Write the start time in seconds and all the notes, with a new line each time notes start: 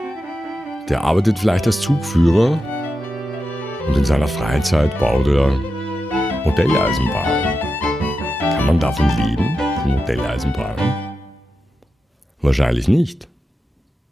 Already playing: F#4
0.03 C4 G5 A5
0.16 E4
0.22 D4 E4 G5 B5
0.43 D4 G5 B5
0.65 D4 G5 B5
0.85 D4 G5
0.97 E6
1.05 D4 F#5 D6
1.26 D4 F#5
1.38 C6
1.46 G2 G4 B4 E5
1.66 D5
1.86 E4 B4 G5
2.06 B5
2.25 A2 D4 A5
2.46 G5
2.64 B2 D4 D5 F#5
2.84 E5
3.03 G4 D5
3.33 E5
3.41 B4 D5
3.61 A4
3.79 E2 B4 C5
4.00 B4
4.18 G4 B4 E5
4.39 G5
4.57 F#2 F#4 A4 F#5
4.77 E5
4.95 G2 B4 D5
5.14 C5
5.33 E4 B4
5.63 C5
5.72 E4 B4
6.10 C2 E4 A4 F#5
6.29 C2 C4 E4 E5
6.48 C2 A3 C4 A5
6.68 C2 E4 A4 C6
6.86 C2 C4 E4 B5
7.06 C2 A3 C4 A5
7.24 D2 D4 A4 F#5
7.43 D2 A3 F#4 E5
7.61 D2 F#3 D4 A5
7.82 D2 D4 A4 C6
8.01 D2 A3 F#4 B5
8.19 D2 F#3 D4 A5
8.39 E2 D4 G4 E5
8.58 E2 B3 E4 D5
8.78 E2 G3 D4 G5
8.97 E2 D4 G4 B5
9.09 A5
9.17 C2 C4 G4 G5
9.36 C2 A3 E4 A5
9.56 D2 D4 B4 G5
9.76 D2 B3 G4
9.89 F#5
9.96 D2 G3 D4 E5
10.16 D2 D4 B4 D5
10.35 D2 C4 A4 F#5
10.57 D2 A3 F#4
10.77 G2 D4 B4 G5